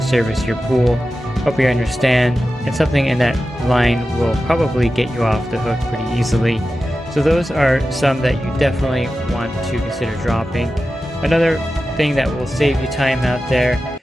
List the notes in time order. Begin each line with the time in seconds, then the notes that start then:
Already playing: C3 B3 E4 E5
0.01 C3, muted clean electric guitar stroke
0.12 muted clean electric guitar stroke, open hi-hat
0.23 C2 E5, closed hi-hat, high conga
0.28 G4 B4
0.37 G1, muted clean electric guitar stroke, kick, snare, closed hi-hat, muted conga, high conga
0.51 G4 B4 E5
0.62 A1 G4 B4 E5, open hi-hat, high conga, low conga
0.75 A#1, muted clean electric guitar stroke, closed hi-hat
0.86 B1 A3 B3 D4 F#4 A4 D5 F#5, kick, closed hi-hat
1.00 muted clean electric guitar stroke, muted conga
1.11 muted clean electric guitar stroke, open hi-hat, high conga
1.23 A1 F#4 A4 D5, closed hi-hat
1.36 kick, snare, closed hi-hat, muted conga, high conga
1.50 muted clean electric guitar stroke, muted conga
1.60 B1 F#4 A4 D5, open hi-hat, high conga, low conga
1.73 muted clean electric guitar stroke, closed hi-hat
1.85 muted clean electric guitar stroke, kick, closed hi-hat, muted conga
1.99 F#4 A4 D5
2.11 B1, muted clean electric guitar stroke, open hi-hat
2.22 muted clean electric guitar stroke, closed hi-hat, high conga
2.36 B2 A4 A5, muted clean electric guitar stroke, kick, snare, closed hi-hat, high conga
2.48 muted clean electric guitar stroke, muted conga
2.61 A2, open hi-hat, high conga, low conga
2.73 D#2, muted clean electric guitar stroke, closed hi-hat
2.84 E2 E3 E4 G#4 D5 G#5, kick, closed hi-hat
2.96 muted clean electric guitar stroke, muted conga
3.09 muted clean electric guitar stroke, open hi-hat, high conga
3.21 D2 E4 G#4 E5, closed hi-hat
3.33 kick, snare, closed hi-hat, high conga
3.47 muted clean electric guitar stroke, muted conga
3.58 C2 C3 B3 E4 G4 B4 E5 G5, open hi-hat, high conga, low conga
3.72 muted clean electric guitar stroke, closed hi-hat
3.83 G4 B4 E5, kick, closed hi-hat, muted conga
3.97 muted clean electric guitar stroke, muted conga
4.09 E2, muted clean electric guitar stroke, open hi-hat
4.20 G4 B4 E5, closed hi-hat, high conga
4.34 muted clean electric guitar stroke, kick, snare, closed hi-hat, high conga
4.46 E2 G4 B4 E5, muted conga
4.58 A1 G4 B4 E5, open hi-hat, high conga, low conga
4.71 A#1, muted clean electric guitar stroke, closed hi-hat
4.82 B1 A3 D4 F#4 A4 D5 F#5, kick, closed hi-hat, muted conga
4.95 muted clean electric guitar stroke
5.06 muted clean electric guitar stroke, open hi-hat, high conga
5.19 A1 F#4 A4 D5, closed hi-hat
5.32 kick, snare, closed hi-hat, high conga
5.44 muted clean electric guitar stroke, muted conga
5.56 B1 F#4 A4 D5, open hi-hat, high conga, low conga
5.69 muted clean electric guitar stroke, closed hi-hat
5.80 muted clean electric guitar stroke, kick, closed hi-hat
5.94 F#4 A4 D5, muted conga
6.06 B1, muted clean electric guitar stroke, open hi-hat
6.18 muted clean electric guitar stroke, closed hi-hat, high conga
6.32 B2, muted clean electric guitar stroke, kick, snare, closed hi-hat, high conga
6.44 muted clean electric guitar stroke
6.57 F#2, open hi-hat, high conga, low conga
6.69 D#2, muted clean electric guitar stroke, closed hi-hat
6.81 E2 E3 D4 E4 G#4 D5 E5, kick, closed hi-hat, muted conga
6.95 muted clean electric guitar stroke, muted conga
7.06 muted clean electric guitar stroke, open hi-hat, high conga
7.18 D2 E4 G#4 E5, closed hi-hat
7.31 kick, snare, closed hi-hat, high conga
7.44 muted clean electric guitar stroke
7.55 C2 C3 B3 D4 E4 G4 B4 D5 E5, open hi-hat, high conga, low conga
7.68 muted clean electric guitar stroke, closed hi-hat
7.80 C3 G4 B4 E5, kick, closed hi-hat, muted conga
7.94 muted clean electric guitar stroke
8.05 C3, muted clean electric guitar stroke, open hi-hat
8.17 C2 G4 B4 E5, closed hi-hat, high conga
8.29 A1 G#3 A3 C#4 C#5, muted clean electric guitar stroke, kick, snare, muted conga, high conga
8.43 B1 G#4 C#5 E5, high tom, muted conga
8.55 C#2 G#4 C#5 E5, mid tom, high conga, low conga
8.67 F1, muted clean electric guitar stroke, floor tom
8.79 F#1 F#3 C#4 E4 G#4 B4 C#5 E5, kick, closed hi-hat, muted conga
8.92 muted conga
9.04 muted clean electric guitar stroke, snare, open hi-hat, high conga
9.16 E1 G#4 B4 E5, closed hi-hat
9.29 kick, snare, closed hi-hat
9.41 muted clean electric guitar stroke, muted conga
9.53 F#1 G#4 B4 E5, open hi-hat, high conga, low conga
9.66 muted clean electric guitar stroke, closed hi-hat
9.78 muted clean electric guitar stroke, kick, closed hi-hat, muted conga, low conga
9.90 G#4 B4 E5
10.01 F#1 G#4 B4 E5, open hi-hat
10.14 muted clean electric guitar stroke, closed hi-hat, high conga
10.26 F#2, muted clean electric guitar stroke, kick, snare, closed hi-hat, muted conga, high conga
10.39 muted clean electric guitar stroke, muted conga
10.51 E2 G#4 B4 E5, open hi-hat, high conga, low conga
10.64 D#1 G#4 B4 E5, closed hi-hat
10.76 E1 E3 D4 E4 G#4 D5 E5, kick, closed hi-hat
10.90 muted conga
11.01 snare, open hi-hat, high conga
11.13 F#1 G#4 D5 E5, closed hi-hat
11.26 kick, snare, closed hi-hat
11.38 muted clean electric guitar stroke
11.50 E1 G#4 D5 E5, open hi-hat, high conga, low conga
11.63 muted clean electric guitar stroke, closed hi-hat
11.74 muted clean electric guitar stroke, kick, closed hi-hat, muted conga, low conga
11.87 G#1 G#4 D5 E5
12.00 G#4 D5 E5, open hi-hat
12.12 G#1, muted clean electric guitar stroke, closed hi-hat, high conga
12.24 A3 G#4 A4 D5 E5, kick, snare, closed hi-hat, high conga
12.34 B3 B4, muted clean electric guitar stroke
12.39 F#1 C#4 C#5, muted conga
12.49 B1 D4 D5, muted clean electric guitar stroke, open hi-hat, high conga, low conga
12.58 E4 D5 E5
12.63 C2 F#4 G#4 F#5, closed hi-hat
12.74 C#2 C#3 B3 E4 G#4 B4 E5 G#5, kick, closed hi-hat
12.88 muted conga
12.98 muted clean electric guitar stroke, clap, open hi-hat, high conga
13.11 B1 G#4 B4 E5, closed hi-hat
13.23 kick, snare, clap, closed hi-hat
13.36 muted clean electric guitar stroke
13.47 C#2 G#4 B4 E5, open hi-hat, high conga, low conga
13.60 muted clean electric guitar stroke, closed hi-hat
13.73 muted clean electric guitar stroke, kick, closed hi-hat, low conga
13.86 G#4 B4 E5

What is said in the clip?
service your pool. Hope you understand. And something in that line will probably get you off the hook pretty easily. So those are some that you definitely want to consider dropping. Another thing that will save you time out there,